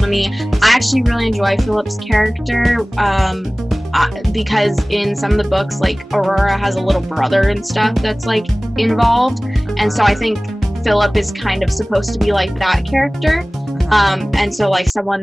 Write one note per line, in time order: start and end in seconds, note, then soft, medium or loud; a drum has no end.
0.00 0.23 G#1 loud
0.00 0.12 G#3 medium
0.00 kick loud
0.00 closed hi-hat loud
0.00 crash medium
0.13 0.21 A#3 medium
0.13 closed hi-hat soft
0.26 0.38 G#2 medium
0.26 0.39 C4 medium
0.40 0.51 G#2 loud
0.40 0.48 D#4 loud
0.40 closed hi-hat medium
0.53 0.64 G#1 loud
0.53 0.58 G#4 medium
0.53 kick loud
0.53 snare loud
0.53 closed hi-hat medium
0.66 0.74 G#3 medium
0.66 closed hi-hat medium
0.79 0.91 G#2 medium
0.79 0.88 A#3 medium
0.79 closed hi-hat medium
0.92 1.04 G#2 medium
0.92 1.05 C4 medium
0.92 closed hi-hat medium
1.06 1.29 G#1 medium
1.06 1.11 D#4 medium
1.06 kick loud
1.06 closed hi-hat medium
1.19 1.27 G#4 medium
1.19 closed hi-hat medium
1.32 1.44 G#2 medium
1.32 1.45 G#3 medium
1.32 closed hi-hat medium
1.46 1.58 G#2 medium
1.46 1.54 A#3 loud
1.46 closed hi-hat medium
1.59 1.71 G#1 medium
1.59 1.67 C4 medium
1.59 kick loud
1.59 snare loud
1.59 closed hi-hat loud
1.72 1.81 D#4 medium
1.72 closed hi-hat medium
1.86 1.97 G#2 medium
1.86 1.94 G#4 loud
1.86 closed hi-hat medium
1.99 2.04 G#3 loud
1.99 closed hi-hat medium
2.12 2.36 D#2 loud
2.12 2.24 G3 medium
2.12 kick loud
2.12 closed hi-hat medium
2.25 2.34 A#3 medium
2.25 closed hi-hat medium
2.39 2.50 A#1 medium
2.39 2.51 D#4 medium
2.52 2.64 A#1 loud
2.52 2.60 G4 medium
2.52 closed hi-hat soft
2.65 2.77 D#2 loud
2.65 2.70 A#4 medium
2.65 kick loud
2.65 snare loud
2.65 closed hi-hat medium
2.79 2.87 G3 medium
2.79 closed hi-hat medium
2.92 3.04 A#1 medium
2.92 3.00 A#3 medium
2.92 closed hi-hat medium
3.05 3.17 A#1 medium
3.05 3.17 D#4 medium
3.05 closed hi-hat medium
3.19 3.30 D#2 medium
3.19 3.23 G4 medium
3.19 kick loud
3.19 closed hi-hat medium
3.32 3.40 A#4 medium
3.32 closed hi-hat medium
3.45 3.57 A#1 medium
3.45 3.57 G3 medium
3.45 closed hi-hat medium
3.58 3.70 A#1 medium
3.58 3.66 A#3 loud
3.58 closed hi-hat medium
3.71 3.95 D#2 medium
3.71 3.80 D#4 medium
3.71 kick loud
3.71 snare loud
3.71 closed hi-hat loud
3.85 3.93 G4 medium
3.85 closed hi-hat medium
3.98 4.10 A#1 medium
3.98 4.06 A#4 loud
3.98 closed hi-hat medium
4.11 4.16 G3 loud
4.11 closed hi-hat medium
4.25 4.48 C#2 medium
4.25 4.37 F3 medium
4.25 kick loud
4.25 closed hi-hat loud
4.38 4.46 G#3 medium
4.38 closed hi-hat medium
4.51 4.63 C#3 medium
4.51 4.63 C#4 medium
4.64 4.76 C#3 loud
4.64 4.73 F4 loud
4.64 closed hi-hat medium
4.78 4.90 C#2 loud
4.78 4.83 G#4 medium
4.78 kick loud
4.78 snare loud
4.78 closed hi-hat medium
4.91 4.99 F3 medium
4.91 closed hi-hat medium
5.04 5.16 C#3 loud
5.04 5.12 G#3 medium
5.04 closed hi-hat medium
5.18 5.29 C#3 medium
5.18 5.30 C#4 medium
5.18 closed hi-hat soft
5.31 5.54 C#2 medium
5.31 5.36 F4 medium
5.31 kick loud
5.31 closed hi-hat medium
5.44 5.52 G#4 medium
5.44 closed hi-hat medium
5.57 5.69 C#3 medium
5.57 5.70 F3 medium
5.57 closed hi-hat medium
5.70 5.82 C#3 medium
5.70 5.79 G#3 loud
5.70 closed hi-hat medium
5.83 5.96 C#2 medium
5.83 5.92 C#4 medium
5.83 kick loud
5.83 snare loud
5.83 closed hi-hat loud
5.97 6.05 F4 medium
5.97 closed hi-hat soft
6.10 6.22 C#3 medium
6.10 6.19 G#4 loud
6.10 closed hi-hat medium
6.24 6.29 F3 loud
6.24 closed hi-hat medium
6.37 6.61 A#1 loud
6.37 6.49 F3 medium
6.37 kick loud
6.37 closed hi-hat medium
6.50 6.58 A#3 medium
6.50 closed hi-hat medium
6.64 6.75 A#2 medium
6.64 6.76 C4 medium
6.64 closed hi-hat medium
6.77 6.89 A#2 loud
6.77 6.85 D4 loud
6.77 closed hi-hat medium
6.90 7.02 A#1 loud
6.90 6.95 F4 medium
6.90 kick loud
6.90 snare loud
6.90 closed hi-hat medium
7.03 7.12 F3 medium
7.03 closed hi-hat soft
7.16 7.28 A#2 loud
7.16 7.25 A#3 medium
7.16 closed hi-hat medium
7.30 7.42 A#2 medium
7.30 7.42 C4 medium
7.30 closed hi-hat medium
7.43 7.55 A#1 medium
7.43 7.48 D4 medium
7.43 kick loud
7.43 closed hi-hat medium
7.56 7.65 F4 medium
7.56 closed hi-hat medium
7.69 7.82 A#2 medium
7.69 7.82 F3 medium
7.69 closed hi-hat medium
7.83 7.95 A#2 medium
7.83 7.91 A#3 loud
7.83 closed hi-hat soft
7.96 8.20 A#1 medium
7.96 8.04 C4 medium
7.96 kick loud
7.96 snare loud
7.96 closed hi-hat loud
8.09 8.18 D4 medium
8.09 closed hi-hat medium
8.23 8.35 A#2 medium
8.23 8.31 F4 loud
8.23 closed hi-hat medium
8.36 8.41 F3 loud
8.36 closed hi-hat medium
8.49 8.72 G#1 medium
8.49 8.62 G#3 medium
8.49 kick loud
8.49 closed hi-hat medium
8.62 8.71 A#3 medium
8.62 closed hi-hat medium
8.76 8.88 G#2 medium
8.76 8.88 C4 medium
8.89 9.01 G#2 loud
8.89 8.97 D#4 loud
8.89 closed hi-hat soft
9.02 9.14 G#1 loud
9.02 9.07 G#4 medium
9.02 kick loud
9.02 snare loud
9.02 closed hi-hat medium
9.16 9.24 G#3 medium
9.16 closed hi-hat medium
9.28 9.41 G#2 medium
9.28 9.37 A#3 medium
9.28 closed hi-hat medium
9.42 9.54 G#2 medium
9.42 9.54 C4 medium
9.42 closed hi-hat soft
9.56 9.79 G#1 medium
9.56 9.60 D#4 medium
9.56 kick loud
9.56 closed hi-hat medium
9.69 9.77 G#4 medium
9.69 closed hi-hat medium
9.81 9.94 G#2 medium
9.81 9.94 G#3 medium
9.81 closed hi-hat medium
9.95 10.07 G#2 loud
9.95 10.04 A#3 loud
9.95 closed hi-hat medium
10.08 10.20 G#1 medium
10.08 10.17 C4 medium
10.08 kick loud
10.08 snare loud
10.08 closed hi-hat medium
10.22 10.30 D#4 medium
10.22 closed hi-hat medium
10.35 10.47 G#2 medium
10.35 10.43 G#4 loud
10.35 closed hi-hat medium
10.48 10.53 G#3 loud
10.48 closed hi-hat medium
10.62 10.85 D#2 loud
10.62 10.74 G3 medium
10.62 kick loud
10.62 closed hi-hat loud
10.75 10.83 A#3 medium
10.75 closed hi-hat soft
10.88 11.00 A#1 medium
10.88 11.01 D#4 medium
11.02 11.13 A#1 loud
11.02 11.10 G4 loud
11.02 closed hi-hat medium
11.15 11.26 D#2 loud
11.15 11.20 A#4 medium
11.15 kick loud
11.15 snare loud
11.15 closed hi-hat medium
11.28 11.36 G3 medium
11.28 closed hi-hat medium
11.41 11.53 A#1 medium
11.41 11.50 A#3 medium
11.41 closed hi-hat medium
11.55 11.67 A#1 medium
11.55 11.67 D#4 medium
11.55 closed hi-hat medium
11.68 11.79 D#2 medium
11.68 11.73 G4 medium
11.68 kick loud
11.68 closed hi-hat loud
11.81 11.89 A#4 medium
11.81 closed hi-hat medium
11.95 12.06 A#1 medium
11.95 12.07 G3 medium
11.95 closed hi-hat medium
12.08 12.20 A#1 medium
12.08 12.16 A#3 loud
12.08 closed hi-hat medium
12.21 12.44 D#2 medium
12.21 12.29 D#4 medium
12.21 kick loud
12.21 snare loud
12.21 closed hi-hat loud
12.34 12.42 G4 medium
12.34 closed hi-hat medium
12.47 12.59 A#1 medium
12.47 12.56 A#4 loud
12.47 closed hi-hat medium
12.61 12.66 G3 loud
12.61 closed hi-hat soft
12.74 12.97 C#2 loud
12.74 12.86 F3 medium
12.74 kick loud
12.74 closed hi-hat medium
12.87 12.96 G#3 medium
12.87 closed hi-hat medium
13.01 13.12 C#3 medium
13.01 13.13 C#4 medium
13.14 13.26 C#3 loud
13.14 13.22 F4 medium
13.14 closed hi-hat soft
13.27 13.39 C#2 loud
13.27 13.32 G#4 medium
13.27 kick loud
13.27 snare loud
13.27 closed hi-hat medium
13.41 13.49 F3 medium
13.41 closed hi-hat soft
13.54 13.65 C#3 loud
13.54 13.62 G#3 medium
13.54 closed hi-hat medium
13.67 13.79 C#3 medium
13.67 13.79 C#4 medium
13.67 closed hi-hat medium
13.80 14.04 C#2 medium
13.80 13.85 F4 medium
13.80 kick loud
13.80 closed hi-hat loud
13.94 14.02 G#4 medium
13.94 closed hi-hat medium
14.07 14.19 C#3 medium
14.07 14.19 F3 medium
14.07 closed hi-hat medium
14.20 14.32 C#3 medium
14.20 14.28 G#3 loud
14.20 closed hi-hat medium
14.33 14.45 C#2 medium
14.33 14.42 C#4 medium
14.33 kick loud
14.33 snare loud
14.33 closed hi-hat loud
14.47 14.55 F4 medium
14.47 closed hi-hat medium
14.60 14.72 C#3 medium
14.60 14.68 G#4 loud
14.60 closed hi-hat medium
14.73 14.78 F3 loud
14.73 closed hi-hat medium
14.87 14.90 A#1 loud
14.87 14.90 F3 medium
14.87 kick loud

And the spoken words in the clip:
to me. I actually really enjoy Philip's character um, because in some of the books, like Aurora has a little brother and stuff that's like involved, uh-huh. and so I uh-huh. think Philip is kind of supposed to be like that character. Uh-huh. Um, and so like someone